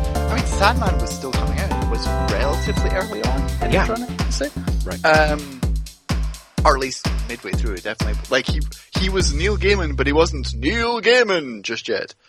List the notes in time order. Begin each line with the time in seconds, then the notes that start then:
Already playing: D2 D4 A4 C5 G5
0.03 snare, closed hi-hat, tambourine
0.15 D2 D4 A4 C5 F5, closed hi-hat, open hi-hat, tambourine, cabasa
0.28 snare, closed hi-hat, tambourine, high conga, cabasa
0.39 kick, snare, clap, closed hi-hat, tambourine, cabasa
0.52 D2 D4 A4 C5 A5, snare, closed hi-hat, tambourine
0.63 clap, closed hi-hat, open hi-hat, tambourine, cabasa
0.75 tambourine, high conga, cabasa
0.87 D2 D4 A4 C5 F5, kick, closed hi-hat, tambourine, cabasa
0.99 closed hi-hat, tambourine
1.10 closed hi-hat, open hi-hat, tambourine, high conga, cabasa
1.23 closed hi-hat, tambourine, cabasa
1.33 D2 D4 A4 C5 G5, kick, snare, clap, closed hi-hat, tambourine, cabasa
1.47 closed hi-hat, tambourine, high conga
1.58 snare, closed hi-hat, open hi-hat, tambourine, cabasa
1.71 C2 C4 G4 B4 A5, snare, closed hi-hat, tambourine, cabasa
1.82 B6, kick, closed hi-hat, tambourine, high conga
1.95 closed hi-hat, tambourine
2.05 C2 C4 G4 B4 E5, closed hi-hat, open hi-hat, tambourine
2.18 tambourine, high conga
2.29 kick, snare, clap, closed hi-hat, tambourine
2.42 C2 C4 G4 B4 A5, closed hi-hat, tambourine
2.53 closed hi-hat, open hi-hat, tambourine
2.66 tambourine, high conga
2.76 C2 C4 G4 B4 E5, kick, closed hi-hat, tambourine
2.90 closed hi-hat, tambourine
3.01 closed hi-hat, open hi-hat, tambourine, high conga
3.13 closed hi-hat, tambourine
3.25 C2 C4 G4 B4 E5, kick, snare, clap, closed hi-hat, tambourine
3.38 closed hi-hat, tambourine, high conga
3.48 closed hi-hat, open hi-hat, tambourine
3.61 G1 B3 F4 A4 F5, closed hi-hat, tambourine
3.72 kick, closed hi-hat, tambourine, high conga
3.85 snare, closed hi-hat, tambourine
3.96 closed hi-hat, open hi-hat, tambourine
4.08 snare, tambourine, high conga
4.19 kick, snare, clap, closed hi-hat, tambourine
4.33 snare, closed hi-hat, tambourine
4.44 closed hi-hat, open hi-hat, tambourine
4.56 tambourine, high conga
4.68 kick, closed hi-hat, tambourine
4.81 closed hi-hat, tambourine
4.91 closed hi-hat, open hi-hat, tambourine, high conga
5.04 tambourine
5.15 kick, snare, clap, closed hi-hat, tambourine
5.28 closed hi-hat, tambourine, high conga
5.39 snare, closed hi-hat, open hi-hat, tambourine
5.52 closed hi-hat, tambourine
5.63 kick, closed hi-hat
5.76 closed hi-hat
5.86 closed hi-hat, open hi-hat
6.10 kick, snare, clap, closed hi-hat
6.23 closed hi-hat
6.34 closed hi-hat, open hi-hat
6.58 kick, closed hi-hat
6.71 closed hi-hat
6.82 closed hi-hat, open hi-hat
6.95 closed hi-hat
7.05 kick, snare, clap, closed hi-hat
7.19 closed hi-hat
7.29 closed hi-hat, open hi-hat
7.42 closed hi-hat
7.53 kick, closed hi-hat
7.66 closed hi-hat
7.77 open hi-hat
8.01 kick, clap, closed hi-hat
8.14 closed hi-hat
8.25 open hi-hat
8.48 kick, closed hi-hat
8.61 closed hi-hat
8.72 open hi-hat
8.96 kick, clap, closed hi-hat
9.09 closed hi-hat
9.20 C2, kick, crash